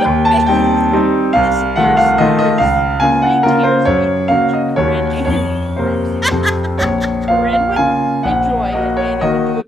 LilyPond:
<<
  \new Staff \with { instrumentName = "Grand piano" } { \time 3/4 \key c \dorian \tempo 4 = 131 g''8 a''8 g''4 r4 | \key bes \minor f''4 ges''8 f''8 ees''8 ees''8 | f''4 aes''8 ges''8 bes'8 c''8 | des''4 f''8 ees''8 des''4 |
des''4 c''4. r8 | des''4 f''8 f''8 aes''4 | ges''4 ees''8 des''8 ees''4 | }
  \new Staff \with { instrumentName = "Grand piano" } { \time 3/4 \key c \dorian ees,4 <g c' ees'>4 <g c' ees'>4 | \key bes \minor c,4 <ees a f'>4 <ees a f'>4 | des,4 <des bes f'>4 <des bes f'>4 | ges,4 <des bes ges'>4 <ees, ees bes ges'>4 |
f,4 <c bes bes'>4 <f, c c' a'>4 | bes,,4 <bes f'>4 <des bes f'>4 | bes,,4 <bes ges'>4 <ees bes ges'>4 | }
>>